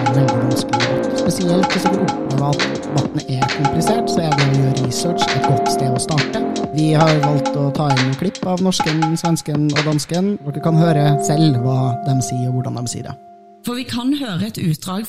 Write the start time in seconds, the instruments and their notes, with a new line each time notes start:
Already playing: detuned saw bass G#1, analog synth pad A#3 C#4 C5
0.06 closed hi-hat, low woodblock
0.14 cabasa
0.28 closed hi-hat, low woodblock
0.51 closed hi-hat
0.59 kick, cabasa
0.73 detuned saw bass A#1, closed hi-hat, low woodblock
0.81 clap
1.04 detuned saw bass G#1, cabasa
1.18 closed hi-hat
1.26 kick
1.40 closed hi-hat
1.49 cabasa
1.63 detuned saw bass G#1, kick, closed hi-hat, low woodblock
1.71 clap
1.86 closed hi-hat, low woodblock
1.93 cabasa
2.08 kick, closed hi-hat, low woodblock
2.31 closed hi-hat
2.38 kick, cabasa
2.52 detuned saw bass A#1, closed hi-hat
2.60 detuned saw bass C#2, clap
2.75 detuned saw bass F1, kick, closed hi-hat
2.83 detuned saw bass G#1, cabasa
2.98 closed hi-hat
3.05 detuned saw bass F1, analog synth pad G#3 G4 F5, kick
3.20 closed hi-hat
3.42 detuned saw bass D#1, kick, closed hi-hat, low woodblock
3.50 clap
3.65 closed hi-hat, low woodblock
3.87 closed hi-hat, low woodblock
4.17 kick
4.31 detuned saw bass F1, closed hi-hat, low woodblock
4.39 clap
4.54 closed hi-hat
4.62 detuned saw bass D#1
4.77 closed hi-hat
4.84 kick
4.99 closed hi-hat
5.21 detuned saw bass D#1, kick, closed hi-hat, low woodblock
5.29 clap
5.44 closed hi-hat, low woodblock
5.66 closed hi-hat, low woodblock
5.96 kick
6.10 detuned saw bass F1, closed hi-hat
6.19 clap
6.33 closed hi-hat
6.56 closed hi-hat
6.64 analog synth pad A#3 C#4 C5, kick
6.78 closed hi-hat
7.01 kick, closed hi-hat, low woodblock
7.08 clap
7.23 closed hi-hat, low woodblock
7.46 closed hi-hat, low woodblock
7.76 kick
7.90 closed hi-hat, low woodblock
7.98 clap
8.13 closed hi-hat
8.35 closed hi-hat
8.43 kick
8.58 closed hi-hat
8.80 kick, closed hi-hat, low woodblock
8.88 clap
9.02 closed hi-hat, low woodblock
9.25 closed hi-hat, low woodblock
9.55 kick
9.69 closed hi-hat
9.77 clap
9.92 kick, closed hi-hat
10.14 closed hi-hat
10.21 analog synth pad G#3 G4 F5